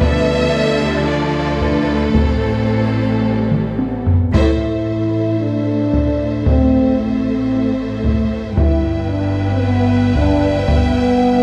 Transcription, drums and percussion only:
0.01 taiko
1.61 taiko
2.15 taiko
3.51 taiko mid
3.79 taiko high
4.06 taiko low
4.34 taiko
5.93 taiko
6.46 taiko
8.04 taiko
8.57 taiko
10.15 taiko
10.68 taiko

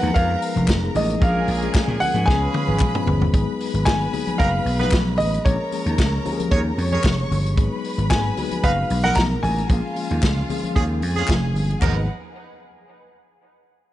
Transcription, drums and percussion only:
0.03 closed hi-hat, high conga
0.16 kick, closed hi-hat, muted conga
0.42 open hi-hat
0.56 closed hi-hat, high conga
0.68 kick, snare, clap, closed hi-hat, muted conga, high conga
0.95 open hi-hat, low conga
1.10 closed hi-hat
1.22 kick, closed hi-hat
1.35 high conga
1.48 open hi-hat, muted conga
1.62 closed hi-hat
1.74 kick, snare, clap, closed hi-hat, muted conga
1.88 low conga
2.01 open hi-hat, low conga
2.15 closed hi-hat, high conga
2.28 kick, snare
2.54 high tom
2.68 high conga
2.79 kick, clap, mid tom, muted conga, high conga
2.95 mid tom
3.06 floor tom, muted conga, low conga
3.22 floor tom
3.34 kick, closed hi-hat, muted conga
3.60 open hi-hat
3.74 closed hi-hat
3.86 kick, snare, clap, closed hi-hat
4.13 open hi-hat, low conga
4.27 closed hi-hat, high conga
4.40 kick, closed hi-hat, muted conga
4.65 open hi-hat, muted conga
4.80 snare, closed hi-hat, high conga
4.91 kick, snare, clap, closed hi-hat, high conga
5.19 open hi-hat, muted conga, low conga
5.34 closed hi-hat
5.46 kick, closed hi-hat
5.72 open hi-hat, muted conga
5.86 closed hi-hat
5.98 kick, snare, clap, closed hi-hat
6.26 open hi-hat, muted conga, low conga
6.40 closed hi-hat, high conga
6.52 kick, closed hi-hat
6.78 open hi-hat
6.92 closed hi-hat, high conga
7.04 kick, snare, clap, closed hi-hat, high conga
7.32 open hi-hat, muted conga, low conga
7.46 closed hi-hat
7.58 kick, closed hi-hat, muted conga
7.84 open hi-hat
7.99 closed hi-hat
8.10 kick, snare, clap, closed hi-hat, muted conga
8.37 open hi-hat, muted conga, low conga
8.51 closed hi-hat, high conga
8.64 kick, closed hi-hat
8.90 open hi-hat, muted conga
9.04 snare, closed hi-hat, high conga
9.16 kick, snare, clap, closed hi-hat, muted conga, high conga
9.43 open hi-hat, muted conga, low conga
9.58 closed hi-hat
9.69 kick, closed hi-hat
9.96 open hi-hat
10.11 closed hi-hat
10.22 kick, snare, clap, closed hi-hat
10.37 low conga
10.50 open hi-hat, low conga
10.63 closed hi-hat, high conga
10.76 kick, closed hi-hat, muted conga
11.02 open hi-hat, muted conga
11.17 snare, closed hi-hat, high conga
11.28 kick, snare, clap, closed hi-hat, muted conga, high conga
11.55 open hi-hat, muted conga, low conga
11.71 closed hi-hat
11.82 kick, clap, floor tom, china, high conga

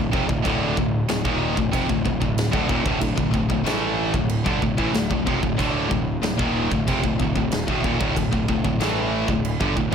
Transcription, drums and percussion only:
0.13 kick
0.29 kick
0.45 kick, crash
0.77 kick
1.09 snare, crash
1.25 kick
1.57 kick
1.73 kick, crash
1.89 kick
2.06 kick
2.22 kick
2.38 snare, crash
2.53 kick
2.69 kick
2.86 kick
3.01 kick, crash
3.18 kick
3.34 kick
3.50 kick
3.66 snare, crash
4.14 kick
4.29 crash
4.46 kick
4.62 kick
4.78 kick
4.94 snare, crash
5.11 kick
5.27 kick
5.43 kick
5.59 kick, crash
5.91 kick
6.23 snare, crash
6.39 kick
6.72 kick
6.88 kick, crash
7.04 kick
7.20 kick
7.36 kick
7.51 snare, crash
7.68 kick
7.84 kick
8.01 kick
8.16 kick, crash
8.33 kick
8.48 kick
8.65 kick
8.81 snare, crash
9.28 kick
9.45 crash
9.61 kick
9.77 kick

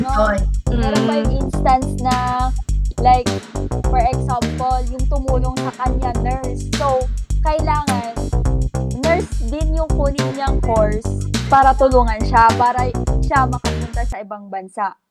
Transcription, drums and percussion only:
0.09 kick, open hi-hat
0.25 closed hi-hat
0.38 kick, closed hi-hat
0.54 closed hi-hat
0.67 kick, closed hi-hat
0.83 closed hi-hat
0.95 snare, clap, closed hi-hat
1.12 closed hi-hat
1.24 kick, closed hi-hat
1.41 closed hi-hat
1.53 kick, closed hi-hat
1.69 closed hi-hat
1.82 closed hi-hat
1.98 closed hi-hat
2.11 snare, clap, closed hi-hat
2.27 closed hi-hat
2.40 kick, open hi-hat
2.56 closed hi-hat
2.69 kick, closed hi-hat
2.85 closed hi-hat
2.98 kick, closed hi-hat
3.14 closed hi-hat
3.26 snare, clap, closed hi-hat
3.43 closed hi-hat
3.56 closed hi-hat
3.72 closed hi-hat
3.84 kick, closed hi-hat
4.00 closed hi-hat
4.13 closed hi-hat
4.30 closed hi-hat
4.42 snare, clap, closed hi-hat
4.58 closed hi-hat
4.71 kick, open hi-hat
4.87 closed hi-hat
4.99 kick, closed hi-hat
5.16 closed hi-hat
5.28 kick, closed hi-hat
5.45 closed hi-hat
5.57 snare, clap, closed hi-hat
5.74 closed hi-hat
5.86 kick, closed hi-hat
6.02 closed hi-hat
6.15 kick, closed hi-hat
6.31 closed hi-hat
6.44 closed hi-hat
6.60 closed hi-hat
6.73 snare, clap, closed hi-hat
6.89 closed hi-hat
7.01 kick, closed hi-hat
7.17 closed hi-hat
7.30 kick, closed hi-hat
7.46 closed hi-hat
7.59 kick, closed hi-hat
7.75 closed hi-hat
7.87 snare, clap, closed hi-hat
8.04 closed hi-hat
8.16 open hi-hat
8.33 kick, closed hi-hat
8.45 kick, closed hi-hat
8.62 closed hi-hat
8.75 closed hi-hat
8.91 closed hi-hat
9.03 snare, clap, closed hi-hat
9.20 closed hi-hat
9.32 kick, open hi-hat
9.48 closed hi-hat
9.61 kick, closed hi-hat
9.77 closed hi-hat
9.90 kick, closed hi-hat
10.06 closed hi-hat
10.18 snare, clap, closed hi-hat
10.35 closed hi-hat
10.47 kick, closed hi-hat
10.63 closed hi-hat
10.76 kick, closed hi-hat
10.92 closed hi-hat
11.05 closed hi-hat
11.21 closed hi-hat
11.34 snare, clap, closed hi-hat
11.50 closed hi-hat
11.62 kick, open hi-hat
11.79 closed hi-hat
11.91 kick, closed hi-hat
12.08 closed hi-hat
12.20 kick, closed hi-hat
12.37 closed hi-hat
12.49 snare, clap, closed hi-hat
12.66 closed hi-hat
12.79 closed hi-hat
12.95 closed hi-hat
13.07 kick, closed hi-hat
13.23 closed hi-hat
13.36 closed hi-hat
13.53 closed hi-hat
13.65 snare, clap, closed hi-hat
13.81 closed hi-hat
13.93 kick, open hi-hat

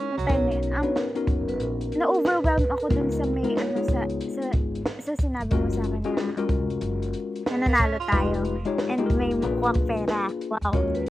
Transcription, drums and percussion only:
0.19 closed hi-hat
0.29 kick, closed hi-hat
0.51 closed hi-hat
0.63 closed hi-hat
0.83 closed hi-hat
0.96 snare
1.15 closed hi-hat
1.27 kick, closed hi-hat
1.49 closed hi-hat
1.60 closed hi-hat
1.81 closed hi-hat
1.92 closed hi-hat
2.14 closed hi-hat
2.25 snare
2.44 kick, closed hi-hat
2.58 kick, closed hi-hat
2.80 closed hi-hat
2.90 kick, closed hi-hat
3.12 closed hi-hat
3.23 closed hi-hat
3.44 closed hi-hat
3.57 snare
3.76 closed hi-hat
3.88 kick, closed hi-hat
4.09 closed hi-hat
4.21 closed hi-hat
4.42 closed hi-hat
4.53 kick, closed hi-hat
4.75 closed hi-hat
4.86 snare
5.06 closed hi-hat
5.19 kick, closed hi-hat
5.40 closed hi-hat
5.51 kick, closed hi-hat
5.73 closed hi-hat
5.84 closed hi-hat
6.04 closed hi-hat
6.17 snare
6.37 closed hi-hat
6.49 kick, closed hi-hat
6.70 closed hi-hat
6.81 closed hi-hat
7.02 closed hi-hat
7.13 closed hi-hat
7.35 closed hi-hat
7.46 snare
7.66 kick, closed hi-hat
7.80 kick, closed hi-hat
8.01 closed hi-hat
8.12 kick, closed hi-hat
8.34 closed hi-hat
8.45 closed hi-hat
8.65 closed hi-hat
8.78 snare
8.98 closed hi-hat
9.10 kick, closed hi-hat
9.31 closed hi-hat
9.42 closed hi-hat
9.63 closed hi-hat
9.74 kick, closed hi-hat
9.97 closed hi-hat
10.08 snare
10.29 closed hi-hat
10.41 closed hi-hat
10.62 closed hi-hat
10.73 kick, closed hi-hat
10.95 closed hi-hat

